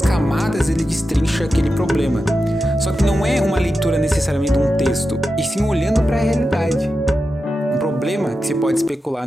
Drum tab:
HH |x-x-x-x-x-x-x-x-|x-x-x-x-x-x-x-x-|x-x-x-x---------|
SD |---r------r-r---|---r--r---r-r---|---r--r---------|
BD |o--o--o-o-------|o--o--o-o-------|o-----o---------|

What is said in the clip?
camadas ele destrincha aquele problema. Só que não é uma leitura necessariamente de um texto, e sim olhando para a realidade. Um problema que se pode especular